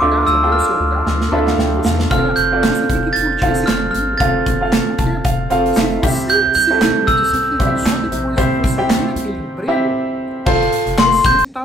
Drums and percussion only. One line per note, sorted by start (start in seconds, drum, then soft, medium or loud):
1.07 snare soft
1.21 snare soft
1.47 snare medium
1.59 snare medium
1.85 snare medium
1.99 snare medium
2.11 kick medium
2.11 closed hi-hat medium
2.37 closed hi-hat medium
2.63 snare loud
2.63 clap medium
2.63 closed hi-hat medium
2.90 kick medium
2.90 closed hi-hat medium
3.16 closed hi-hat medium
3.42 kick medium
3.42 closed hi-hat medium
3.68 snare medium
3.68 clap medium
3.68 closed hi-hat medium
3.95 closed hi-hat medium
4.20 kick loud
4.20 closed hi-hat medium
4.46 kick medium
4.46 closed hi-hat medium
4.72 snare loud
4.72 clap medium
4.72 closed hi-hat medium
4.98 kick medium
4.98 closed hi-hat medium
5.25 kick medium
5.25 closed hi-hat medium
5.50 closed hi-hat medium
5.66 closed hi-hat medium
5.77 snare medium
5.77 clap medium
5.77 closed hi-hat medium
6.03 kick loud
6.03 closed hi-hat medium
6.29 closed hi-hat medium
6.55 closed hi-hat medium
6.81 snare loud
6.81 clap medium
6.81 closed hi-hat medium
7.08 kick medium
7.08 closed hi-hat medium
7.34 closed hi-hat medium
7.60 kick medium
7.60 closed hi-hat medium
7.86 snare medium
7.86 clap medium
7.86 closed hi-hat medium
8.12 closed hi-hat medium
8.38 kick loud
8.38 closed hi-hat medium
8.64 kick medium
8.64 closed hi-hat medium
8.90 snare loud
8.90 clap medium
8.90 closed hi-hat medium
9.16 closed hi-hat medium
10.46 kick loud
10.46 crash loud
10.62 closed hi-hat soft
10.73 closed hi-hat medium
10.87 closed hi-hat soft
10.98 snare loud
10.98 clap medium
11.24 kick loud
11.24 closed hi-hat medium
11.39 closed hi-hat medium